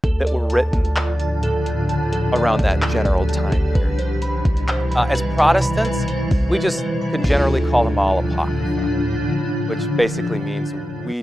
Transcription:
<<
  \new Staff \with { instrumentName = "Synth keys" } { \time 4/4 \key d \dorian \tempo 4 = 129 a'8 d''8 a''4 d''8 a''8 a'4 | a''8 a'8 d''4 a'8 d''8 a''8 a'8 | b'8 c''8 b''4 c''8 b''8 b'4 | b''8 b'8 c''4 b'8 c''8 b''8 <d' f' a'>8~ |
<d' f' a'>1~ | <d' f' a'>1 | }
  \new Staff \with { instrumentName = "Ambient pad" } { \clef bass \time 4/4 \key d \dorian << { f'1 | g'1 | e'1~ | e'2.~ e'8 <a, d f d' f'>8~ |
<a, d f d' f'>1~ | <a, d f d' f'>1 | } \\ { <a, d f d'>1~ | <a, d f d'>1 | <b, c e g>1~ | <b, c e g>2.~ <b, c e g>8 r8 |
r1 | r1 | } >> }
  \new Staff \with { instrumentName = "808-style bass" } { \clef bass \time 4/4 \key d \dorian d,4. d,2~ d,8~ | d,4. d,4 d,4 d,8 | c,4. c,2~ c,8~ | c,4. c,8 r4. d,8~ |
d,1 | r1 | }
  \new DrumStaff \with { instrumentName = "Drums" } \drummode { \time 4/4 <hh bd>8 hh8 hh8 <hh bd>16 hh16 <hc hh>8 hh8 hh8 hh8 | hh8 hh8 hh8 <hh bd>16 hh16 <hc hh>8 <hh bd>8 hh8 <hh bd>8 | <hh bd>8 hh8 hh8 <hh bd>16 hh16 <hc hh>8 hh8 hh8 hh8 | hh8 hh8 hh8 <hho bd>8 r4 r8 <cymc bd>8 |
r4 r4 r4 r4 | r4 r4 r4 r4 | }
>>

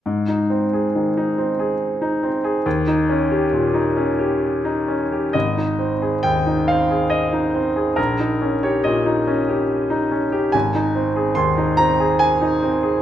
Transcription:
\new Staff \with { instrumentName = "Grand piano" } { \time 3/4 \key aes \major \tempo 4 = 70 << { r2. | r2. | ees''4 g''8 f''8 ees''4 | bes'8. des''16 ees''4. r8 |
aes''4 c'''8 bes''8 aes''4 | } \\ { aes,16 ees'16 c'16 aes'16 ees16 ees'16 c'16 aes'8 ees'16 c'16 aes'16 | ees,16 ees'16 des'16 g'16 bes,16 ees'16 des'16 g'8 ees'16 des'16 g'16 | aes,,16 ees'16 c'16 aes'16 ees,16 ees'16 c'16 aes'8 ees'16 c'16 aes'16 | bes,,16 ees'16 des'16 g'16 bes,16 ees'16 des'16 g'8 ees'16 des'16 g'16 |
aes,,16 ees'16 c'16 aes'16 ees,16 ees'16 c'16 aes'8 ees'16 c'16 aes'16 | } >> }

